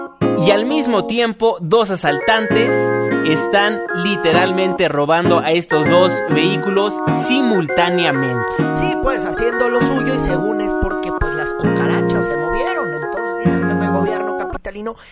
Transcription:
0.21 0.34 A#2 medium
0.21 0.34 G#3 medium
0.21 0.65 C4 medium
0.21 0.34 C#4 medium
0.21 0.70 D#4 medium
0.21 0.35 F4 medium
0.70 1.11 A#3 medium
0.70 1.11 C#4 medium
2.07 2.19 F#4 medium
2.07 2.20 A#4 medium
2.21 2.63 A#4 medium
2.21 2.67 C#5 medium
2.50 3.07 A#2 medium
2.50 3.08 G#3 medium
2.50 3.08 C#4 medium
2.50 3.08 F4 medium
2.66 3.09 G#4 medium
2.66 3.12 C5 medium
3.11 3.38 A#2 medium
3.11 3.39 G#3 medium
3.11 3.39 C#4 medium
3.11 3.39 F4 medium
3.11 3.54 F4 medium
3.11 3.56 A#4 loud
3.57 3.87 F4 medium
3.57 3.86 A#4 medium
3.89 4.31 F4 medium
3.89 4.30 G#4 medium
4.33 4.46 A#2 medium
4.33 4.46 G#3 medium
4.33 4.46 C#4 medium
4.33 4.77 C#4 medium
4.33 4.46 F4 medium
4.33 4.76 F4 medium
5.25 5.38 A#2 medium
5.25 5.38 G#3 medium
5.25 5.38 C#4 medium
5.25 5.38 F4 medium
5.71 5.84 F#4 medium
5.71 5.85 A#4 medium
5.85 6.13 A#2 soft
5.85 6.13 G#3 medium
5.85 6.13 C#4 medium
5.85 6.13 F4 medium
5.85 6.28 G#4 medium
5.85 6.27 C5 medium
6.30 6.58 D#3 medium
6.30 6.58 A#3 medium
6.30 6.59 C#4 medium
6.30 6.59 F#4 medium
6.30 6.73 F#4 medium
6.30 6.77 A#4 medium
6.77 7.19 D#4 medium
6.77 7.22 F#4 medium
7.07 7.20 D#3 medium
7.07 7.20 A#3 medium
7.07 7.20 C#4 medium
7.07 7.20 F#4 medium
7.23 7.52 D#4 medium
7.23 7.54 F#4 medium
7.54 7.61 F#4 medium
7.54 7.60 A#4 medium
7.69 8.11 F#4 medium
7.69 8.15 C5 loud
8.14 8.57 F#4 medium
8.14 8.60 A#4 loud
8.59 8.87 D#3 medium
8.59 8.87 A#3 medium
8.59 8.87 C#4 medium
8.59 9.03 D#4 medium
8.59 8.87 F#4 medium
8.59 9.05 F#4 loud
9.06 9.34 D#4 medium
9.06 9.37 F#4 medium
9.37 9.50 F4 medium
9.37 9.51 G#4 medium
9.52 9.94 F#4 medium
9.52 9.93 A#4 loud
9.81 10.38 D#3 medium
9.81 10.38 A#3 medium
9.81 10.38 C#4 medium
9.81 10.38 F#4 medium
9.96 10.25 D#4 medium
9.96 10.28 G#4 medium
10.29 10.84 D#4 medium
10.29 10.89 F#4 loud
10.90 11.17 D#4 medium
10.90 11.17 F#4 medium
11.21 11.62 F4 medium
11.21 11.66 G#4 loud
11.63 12.20 A#2 medium
11.63 12.21 F3 medium
11.63 12.21 G#3 medium
11.63 12.21 C#4 medium
11.63 12.97 F4 medium
11.63 13.05 A#4 medium
13.02 13.14 F4 medium
13.02 13.14 G#4 medium
13.17 13.58 F4 medium
13.17 13.62 A#4 medium
13.45 14.02 F#2 medium
13.45 14.03 F3 medium
13.45 14.03 A#3 medium
13.45 14.03 C#4 medium
13.62 14.03 F4 medium
13.62 14.08 G#4 medium
14.07 14.45 C#4 medium
14.07 14.50 F#4 medium
14.50 14.52 F4 medium

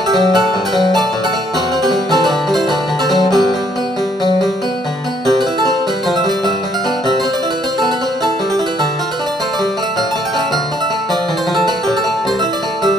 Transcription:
0.00 0.14 A3 medium
0.06 0.32 G4 medium
0.06 0.34 E5 medium
0.14 0.34 F#3 soft
0.34 0.54 A2 medium
0.34 0.61 A4 medium
0.34 0.59 F#5 loud
0.54 0.72 G2 soft
0.65 0.91 B4 medium
0.65 0.93 G5 medium
0.73 0.93 F#3 medium
0.94 1.13 A3 medium
0.94 1.22 D5 medium
0.94 1.19 A5 loud
1.13 1.33 A2 medium
1.24 1.50 A4 medium
1.24 1.52 F#5 loud
1.33 1.52 A3 medium
1.54 1.71 E2 medium
1.54 1.71 C4 medium
1.54 1.77 F#4 loud
1.72 1.91 C4 soft
1.83 2.09 B3 medium
1.83 2.06 G4 medium
1.91 2.11 G3 soft
2.09 2.30 E3 soft
2.09 2.24 C4 medium
2.09 2.25 A4 medium
2.24 2.52 D4 medium
2.24 2.54 B4 medium
2.29 2.49 D3 soft
2.47 2.68 G3 soft
2.54 2.69 E4 medium
2.54 2.69 C5 medium
2.68 2.88 D2 medium
2.68 2.99 D4 medium
2.68 2.95 B4 medium
2.88 3.11 D3 soft
2.99 3.09 C4 medium
2.99 3.27 A4 medium
3.09 3.25 F#3 soft
3.09 3.25 C4 soft
3.31 3.52 G2 medium
3.31 3.75 B3 medium
3.31 4.93 G4 medium
3.54 3.76 G3 soft
3.76 3.98 B3 soft
3.97 4.19 G3 soft
4.20 4.41 F#3 soft
4.41 4.63 G3 soft
4.62 4.84 B3 soft
4.85 5.06 D3 soft
5.05 5.25 B3 soft
5.25 5.45 C3 soft
5.25 5.40 G4 medium
5.41 5.55 B4 medium
5.47 5.67 E4 soft
5.58 5.82 A4 medium
5.65 5.86 C4 soft
5.87 6.07 G3 soft
5.87 6.01 B4 medium
6.03 6.25 F3 soft
6.03 6.16 C5 medium
6.16 6.30 E5 medium
6.24 6.44 G3 soft
6.29 6.44 D5 medium
6.44 6.63 G2 soft
6.44 6.74 E5 medium
6.64 6.84 G3 soft
6.74 7.03 F5 medium
6.84 6.98 B3 soft
6.84 6.99 D4 soft
7.04 7.23 C3 soft
7.04 7.19 E5 medium
7.20 7.44 C4 soft
7.20 7.34 C5 medium
7.34 7.48 D5 medium
7.43 7.63 E4 soft
7.51 7.64 B4 medium
7.64 7.84 C4 soft
7.64 7.78 C5 medium
7.78 8.01 B3 soft
7.78 7.92 A4 medium
7.91 8.21 B4 medium
8.01 8.22 C4 soft
8.21 8.41 E4 soft
8.21 8.50 A4 medium
8.39 8.60 G3 soft
8.50 8.64 G4 medium
8.59 8.78 E4 soft
8.66 8.80 B4 medium
8.79 8.97 D3 medium
8.79 9.08 A4 medium
8.99 9.19 F4 soft
9.12 9.24 B4 medium
9.19 9.38 D4 soft
9.26 9.39 D5 medium
9.40 9.58 A3 soft
9.40 9.53 C5 medium
9.53 9.81 D5 medium
9.59 9.76 G3 soft
9.77 9.95 A3 soft
9.83 9.95 E5 medium
9.96 10.14 A2 medium
9.96 10.10 F5 medium
10.11 10.24 A5 medium
10.16 10.32 A3 soft
10.25 10.38 G5 medium
10.33 10.47 A3 soft
10.33 10.47 C#4 soft
10.39 10.52 E5 medium
10.51 10.70 D2 medium
10.51 10.80 F5 medium
10.72 10.91 D4 soft
10.81 11.05 E5 medium
10.90 11.10 A3 soft
11.09 11.29 F3 soft
11.09 11.38 D5 medium
11.29 11.47 E3 soft
11.37 11.52 C5 medium
11.47 11.67 F3 soft
11.55 11.67 A4 medium
11.68 11.87 A3 soft
11.68 11.81 B4 medium
11.83 12.06 A2 soft
11.83 11.96 G4 medium
11.97 12.24 A4 medium
12.04 12.23 A3 soft
12.25 12.43 C2 medium
12.25 12.39 C5 medium
12.39 12.62 E4 soft
12.39 12.53 E5 medium
12.53 12.77 D5 medium
12.63 12.82 A3 soft
12.82 12.99 G3 soft
12.82 12.96 E5 medium

